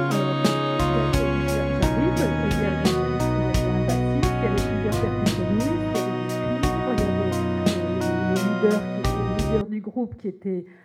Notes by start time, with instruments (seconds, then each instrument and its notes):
Already playing: fingered electric bass C#3, analog synth pad C#3 B3 F4 C#5, alto saxophone F4
0.11 alto saxophone D#4, closed hi-hat
0.44 tine electric piano G#4, snare, closed hi-hat
0.79 fingered electric bass C#2, tine electric piano F4, kick, closed hi-hat
1.13 fingered electric bass C#2, alto saxophone C#4, kick, closed hi-hat
1.48 tine electric piano C#4, closed hi-hat
1.82 fingered electric bass B1, analog synth pad B2 B3 F#4 D#5, alto saxophone C#4, tine electric piano D#4, kick, closed hi-hat
2.16 fingered electric bass D#2, closed hi-hat
2.51 kick, closed hi-hat
2.85 alto saxophone B3, tine electric piano F#4, snare, closed hi-hat
3.19 fingered electric bass B1, tine electric piano D#4, closed hi-hat
3.54 fingered electric bass B1, kick, closed hi-hat
3.88 tine electric piano B3, closed hi-hat
4.23 fingered electric bass B1, analog synth pad B2 F#3 B3 D#5, alto saxophone C#4, tine electric piano F#4, kick, closed hi-hat
4.58 fingered electric bass G#1, kick, snare, closed hi-hat
4.92 alto saxophone B3, tine electric piano F4, snare, closed hi-hat
5.26 alto saxophone D#4, snare, closed hi-hat
5.60 tine electric piano D#4, closed hi-hat
5.94 tine electric piano F#4, closed hi-hat
6.29 closed hi-hat
6.63 fingered electric bass B1, tine electric piano F#4, kick, closed hi-hat
6.98 fingered electric bass F#2, kick, closed hi-hat
7.32 tine electric piano F4, closed hi-hat
7.66 snare, closed hi-hat
8.00 tine electric piano D#4, alto saxophone F#4, closed hi-hat
8.35 tine electric piano F#3, alto saxophone F4, closed hi-hat
8.71 closed hi-hat
9.03 fingered electric bass A#1, analog synth pad A#2 A#3 G4 D#5, alto saxophone D#4, tine electric piano G4, kick, closed hi-hat
9.39 fingered electric bass C#2, kick, closed hi-hat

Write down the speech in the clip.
Alors, j'arrive et il y, avait, il y avait un bassiste, il y avait plusieurs percussionnistes, il y avait des cuivres, il y avait euh, le, leader qui était le leader du groupe qui était